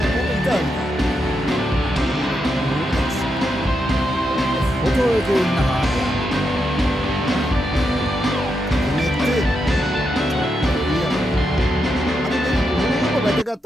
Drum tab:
CC |----------------|x---------------|----------------|x---------------|
HH |o---o---o---o---|----o---o---o---|o---o---o---o---|----o---o---o---|
SD |o---o---o---o---|o---o---o---o---|o---o---o---o---|o---o---o---o---|
BD |o-------o-----o-|o-------o-----o-|o-----o-o-----o-|o-------o-----o-|

CC |----------------|x---------------|----------------|
HH |o---o---o---o---|----o---o---o---|----------------|
SD |o---o---o---o---|o---o---o---o---|o-ooo-ooo-ooo-oo|
BD |o-------o-----o-|o-------o-----o-|o-------o-------|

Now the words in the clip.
හැමෝම ඉතාලිකාරයෝ. එකුල්ලු මේ වැඩට බොහෝම දක්සයි. මෙන්න මේ ෆොටෝ එක ඉන්න හාදය අඳුන්නනවාද. මොකද නැත්තේ තක්කඩිය. අපි මේක බොහෝම වැදගත්